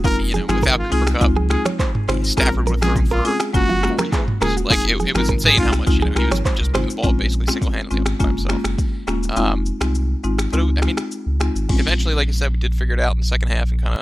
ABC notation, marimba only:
X:1
M:4/4
L:1/16
Q:1/4=103
K:Bbm
V:1 name="Marimba"
[A,CEF]2 z [A,CEF] z2 [A,CEF]2 [A,CEF]2 [A,CEF]2 z2 [A,CEF]2 | [A,CDF]2 z [A,CDF] z2 [A,CDF]2 [A,B,DF]2 [A,B,DF]2 z2 [A,B,DF]2 | [A,CEF]2 z [A,CEF] z2 [A,CEF]2 [A,CEF]2 [A,CEF]2 z2 [A,CEF]2 | [A,CDF]2 z [A,CDF] z2 [A,CDF]2 [A,B,DF]2 [A,B,DF]2 z2 [A,B,DF]2 |
[A,CEF]2 z [A,CEF] z2 [A,CEF]2 [A,CEF]2 [A,CEF]2 z2 [A,CEF]2 | [A,CDF]16 |]